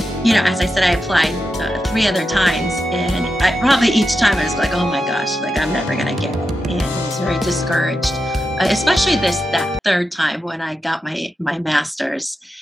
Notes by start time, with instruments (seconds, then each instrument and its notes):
Already playing: analog synth pad C#3 F#3 A3 F#4, tine electric piano C#4 F#4 A4 F#5
0.00 fretless electric bass F#1, muted clean electric guitar stroke, snare, closed hi-hat, tambourine
0.15 muted clean electric guitar stroke
0.30 fretless electric bass F#2, tine electric piano C#4 F#4 A4 F#5, closed hi-hat
0.46 muted clean electric guitar stroke
0.61 fretless electric bass F#1, muted clean electric guitar stroke, kick, closed hi-hat
0.77 muted clean electric guitar stroke
0.92 fretless electric bass A1, clean electric guitar F#4 A4 C#5, kick, closed hi-hat
1.08 clean electric guitar F#4 A4 C#5
1.23 fretless electric bass F#1, clean electric guitar F#4 A4 C#5, tine electric piano C#5 A5, snare, closed hi-hat, tambourine
1.39 tine electric piano E5 C#6, muted clean electric guitar stroke
1.54 fretless electric bass F#1, tine electric piano D#5 B5, muted clean electric guitar stroke, closed hi-hat
1.69 clean electric guitar F#4 A4 C#5, tine electric piano C#5 A5
1.84 fretless electric bass E1, tine electric piano E3 E4 F#4 B4 F#5, analog synth pad E3 F#3 B3, clean electric guitar E4 F#4 B4, kick, closed hi-hat
2.15 muted clean electric guitar stroke, closed hi-hat
2.30 fretless electric bass E1, tine electric piano E4 F#4 B4 F#5, clean electric guitar E4 F#4 B4
2.46 fretless electric bass E1, clean electric guitar E4 F#4 B4, lead electric guitar F#5, snare, closed hi-hat, tambourine
2.62 muted clean electric guitar stroke
2.77 fretless electric bass E2, muted clean electric guitar stroke, closed hi-hat
2.94 clean electric guitar E4 F#4 B4
3.08 fretless electric bass E1, tine electric piano E4 F#4 B4 E5, lead electric guitar F#5, muted clean electric guitar stroke, kick, closed hi-hat
3.16 tine electric piano F#5
3.24 clean electric guitar E4 F#4 B4
3.39 fretless electric bass F#1, clean electric guitar E4 F#4 B4, kick, closed hi-hat
3.55 muted clean electric guitar stroke
3.71 fretless electric bass E1, lead electric guitar F#5, snare, closed hi-hat, tambourine
3.86 muted clean electric guitar stroke
4.02 fretless electric bass E1, clean electric guitar E4 F#4 B4, closed hi-hat
4.17 muted clean electric guitar stroke
4.32 fretless electric bass F#1, analog synth pad C#3 G#3, tine electric piano C#4 F#4 G#4 F#5, clean electric guitar F#4 G#4 C#5, lead electric guitar G#5, kick, snare, crash
4.63 fretless electric bass F#1, tine electric piano C#4 F#4, clean electric guitar F#4 G#4 C#5, kick, snare
4.70 tine electric piano G#4
5.56 fretless electric bass G1, tine electric piano G2 D4 G4 B4 F5, analog synth pad D3 G3 B3 F4, clean electric guitar D4 F4 B4, kick, snare, crash
5.87 high tom
6.03 high tom
6.18 mid tom
6.34 mid tom
6.49 floor tom
6.65 floor tom
6.80 fretless electric bass C2, tine electric piano C3 G4 C5 E5, analog synth pad E3 G3 C4 G4, kick, crash
7.11 closed hi-hat
7.26 fretless electric bass C2, tine electric piano G4 C5 E5
7.42 fretless electric bass C2, snare, closed hi-hat, tambourine
7.72 fretless electric bass C3, closed hi-hat
8.03 fretless electric bass C2, tine electric piano G4 C5 E5, lead electric guitar G5, kick, closed hi-hat
8.35 fretless electric bass D2, kick, closed hi-hat
8.65 fretless electric bass C2, snare, closed hi-hat, tambourine
8.96 fretless electric bass G1, tine electric piano G2 G4 A#4 D5, analog synth pad D3 A#3, kick, crash
9.27 lead electric guitar G5, closed hi-hat
9.58 tine electric piano G4 A#4 D5, closed hi-hat
9.74 fretless electric bass G1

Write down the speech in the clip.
you know, as I said, I applied uh, three other times, and I probably each time I was like, "Oh my gosh, like I'm never gonna get it," and it was very discouraged. Uh, especially this that third time when I got my my master's,